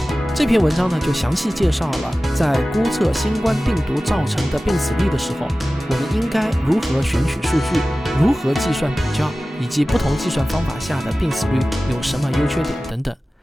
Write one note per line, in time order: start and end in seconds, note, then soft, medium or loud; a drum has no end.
0.00 4.65 B3 medium
0.00 0.11 C#4 medium
0.00 0.09 D#4 soft
0.00 0.10 E4 medium
0.00 0.12 F#4 medium
0.00 0.12 A4 medium
0.00 0.12 D#5 medium
0.00 0.12 E5 medium
0.00 0.11 F#5 medium
0.00 0.12 A5 medium
0.00 0.12 B5 medium
0.09 0.32 C#2 loud
0.09 2.52 C#3 medium
0.09 2.52 E3 medium
0.09 7.40 G#3 medium
0.09 2.50 B3 medium
0.09 0.38 C#4 loud
0.09 2.50 D#4 medium
0.09 0.38 E4 medium
0.09 2.51 E4 medium
0.09 0.39 G#4 medium
0.09 2.51 G#4 medium
0.09 0.39 B4 loud
0.09 kick loud
0.09 closed hi-hat medium
0.29 closed hi-hat soft
0.40 closed hi-hat medium
0.60 muted upright bass stroke soft
0.60 kick medium
0.60 closed hi-hat soft
0.71 0.85 C#2 loud
0.71 snare loud
0.71 clap medium
0.71 closed hi-hat medium
0.90 closed hi-hat medium
1.01 1.16 C#3 medium
1.01 1.18 C#4 medium
1.01 1.18 E4 medium
1.01 1.18 G#4 medium
1.01 1.18 B4 medium
1.01 open hi-hat medium
1.21 kick medium
1.21 closed hi-hat medium
1.32 closed hi-hat medium
1.52 muted upright bass stroke soft
1.52 closed hi-hat soft
1.63 1.77 C#2 medium
1.63 kick medium
1.63 closed hi-hat medium
1.82 closed hi-hat soft
1.93 2.08 B1 loud
1.93 snare loud
1.93 clap medium
1.93 closed hi-hat medium
2.13 kick medium
2.13 closed hi-hat medium
2.24 2.38 C2 medium
2.24 2.40 C#4 medium
2.24 2.40 E4 medium
2.24 2.40 G#4 medium
2.24 2.40 B4 medium
2.24 kick loud
2.24 open hi-hat medium
2.43 closed hi-hat medium
2.54 2.77 C#2 loud
2.54 4.67 D#3 medium
2.54 4.64 B3 medium
2.54 2.71 D#4 medium
2.54 4.65 D#4 medium
2.54 2.71 F#4 medium
2.54 4.67 F#4 medium
2.54 4.65 F#4 medium
2.54 2.71 G#4 medium
2.54 4.66 G#4 medium
2.54 2.71 B4 loud
2.54 kick loud
2.54 closed hi-hat medium
2.74 closed hi-hat soft
2.85 3.01 D#4 medium
2.85 3.01 F#4 medium
2.85 3.01 G#4 medium
2.85 3.01 B4 loud
2.85 closed hi-hat medium
3.05 muted upright bass stroke soft
3.05 kick loud
3.05 closed hi-hat soft
3.15 3.30 C#2 medium
3.15 3.32 D#4 medium
3.15 3.32 F#4 medium
3.15 3.32 G#4 medium
3.15 3.32 B4 medium
3.15 snare loud
3.15 clap medium
3.15 closed hi-hat medium
3.35 closed hi-hat medium
3.46 3.61 C#3 loud
3.46 open hi-hat medium
3.66 3.75 D#4 medium
3.66 3.75 F#4 medium
3.66 3.75 G#4 medium
3.66 3.75 B4 medium
3.66 kick medium
3.66 closed hi-hat soft
3.77 kick loud
3.77 closed hi-hat medium
3.97 closed hi-hat soft
4.07 4.30 G#2 medium
4.07 4.24 D#4 medium
4.07 4.24 F#4 medium
4.07 4.24 G#4 medium
4.07 4.24 B4 medium
4.07 kick medium
4.07 closed hi-hat medium
4.27 closed hi-hat medium
4.38 4.53 D#2 medium
4.38 snare loud
4.38 clap medium
4.38 closed hi-hat medium
4.58 closed hi-hat medium
4.68 5.14 C#2 loud
4.68 7.41 C#3 medium
4.68 7.41 E3 medium
4.68 7.09 B3 medium
4.68 9.85 B3 medium
4.68 7.09 D#4 medium
4.68 7.10 E4 medium
4.68 7.10 G#4 medium
4.68 open hi-hat medium
4.88 closed hi-hat medium
4.99 5.28 C#4 loud
4.99 5.28 E4 medium
4.99 5.28 G#4 medium
4.99 5.28 B4 loud
4.99 kick loud
4.99 closed hi-hat medium
5.19 closed hi-hat soft
5.30 closed hi-hat medium
5.50 muted upright bass stroke soft
5.50 kick loud
5.50 closed hi-hat soft
5.61 5.75 C#2 loud
5.61 snare loud
5.61 clap medium
5.61 closed hi-hat medium
5.80 closed hi-hat medium
5.91 6.06 C#3 loud
5.91 6.07 C#4 medium
5.91 6.07 E4 medium
5.91 6.07 G#4 medium
5.91 6.08 B4 medium
5.91 open hi-hat medium
6.11 kick medium
6.11 closed hi-hat medium
6.22 closed hi-hat medium
6.42 muted upright bass stroke soft
6.42 closed hi-hat soft
6.52 6.67 E2 medium
6.52 kick medium
6.52 closed hi-hat medium
6.72 closed hi-hat soft
6.83 6.98 C#2 medium
6.83 snare loud
6.83 clap medium
6.83 closed hi-hat medium
7.02 kick medium
7.02 closed hi-hat medium
7.13 7.28 C2 medium
7.13 7.30 C#4 medium
7.13 7.30 E4 medium
7.13 7.30 G#4 medium
7.13 7.30 B4 medium
7.13 kick loud
7.13 open hi-hat medium
7.33 closed hi-hat medium
7.44 7.67 C#2 loud
7.44 8.65 E3 medium
7.44 8.65 A3 medium
7.44 7.66 E4 medium
7.44 7.66 E4 loud
7.44 9.87 F#4 medium
7.44 7.66 F#4 loud
7.44 7.67 F#4 loud
7.44 7.67 A4 loud
7.44 7.67 B4 loud
7.44 kick loud
7.44 snare loud
7.44 crash medium
7.74 7.97 C#2 loud
7.74 7.97 E4 loud
7.74 7.97 F#4 loud
7.74 7.97 A4 loud
7.74 7.97 B4 loud
7.74 kick loud
7.74 snare loud
8.05 8.28 C#2 loud
8.05 8.28 E4 loud
8.05 8.28 F#4 loud
8.05 8.28 A4 loud
8.05 8.28 B4 loud
8.05 kick loud
8.05 snare loud
8.55 8.75 C#2 medium
8.55 8.75 A3 loud
8.55 8.75 E4 loud
8.55 8.75 F#4 loud
8.55 8.75 A4 loud
8.55 8.75 B4 loud
8.55 8.75 E5 loud
8.55 kick loud
8.55 snare loud
8.67 9.88 D#3 medium
8.67 9.88 G#3 medium
8.97 9.20 G#1 loud
8.97 9.19 D#4 loud
8.97 9.20 F#4 loud
8.97 9.20 G#4 loud
8.97 9.20 B4 loud
8.97 kick loud
8.97 snare loud
8.97 crash medium
9.88 10.12 F#1 loud
9.88 12.91 C#3 medium
9.88 12.32 F#3 medium
9.88 11.39 A3 medium
9.88 12.32 A3 medium
9.88 11.39 C#4 medium
9.88 10.18 E4 loud
9.88 12.32 E4 medium
9.88 11.39 E4 medium
9.88 10.18 F#4 medium
9.88 11.40 G#4 medium
9.88 10.18 A4 medium
9.88 10.18 C#5 loud
9.88 kick loud
9.88 closed hi-hat medium
9.88 crash medium
10.09 closed hi-hat soft
10.20 snare medium
10.20 closed hi-hat medium
10.39 muted upright bass stroke soft
10.39 kick medium
10.39 closed hi-hat soft
10.50 10.65 F#1 medium
10.50 snare loud
10.50 clap medium
10.50 closed hi-hat medium
10.70 closed hi-hat medium
10.80 10.96 F#2 loud
10.80 open hi-hat medium
11.01 closed hi-hat medium
11.11 kick medium
11.11 closed hi-hat medium
11.31 11.40 E4 medium
11.31 11.40 F#4 medium
11.31 11.40 A4 medium
11.31 11.40 C#5 medium
11.31 muted upright bass stroke soft
11.31 closed hi-hat soft
11.42 11.57 G#1 medium
11.42 12.34 A3 medium
11.42 12.34 C#4 medium
11.42 12.33 E4 soft
11.42 12.34 G#4 medium
11.42 kick medium
11.42 closed hi-hat medium
11.61 kick medium
11.61 closed hi-hat medium
11.72 11.87 F#1 medium
11.72 snare loud
11.72 clap medium
11.72 closed hi-hat medium
11.92 closed hi-hat medium
12.03 12.18 C2 medium
12.03 open hi-hat medium
12.23 closed hi-hat medium
12.33 12.57 C#2 loud
12.33 12.91 E3 medium
12.33 12.91 G#3 medium
12.33 12.91 B3 medium
12.33 12.91 D#4 medium
12.33 12.63 E4 medium
12.33 12.91 E4 medium
12.33 12.63 G#4 medium
12.33 12.91 G#4 medium
12.33 12.63 B4 medium
12.33 12.63 C#5 loud
12.33 kick loud
12.33 closed hi-hat medium
12.53 closed hi-hat soft
12.65 snare medium
12.65 closed hi-hat medium
12.84 muted upright bass stroke soft
12.84 closed hi-hat soft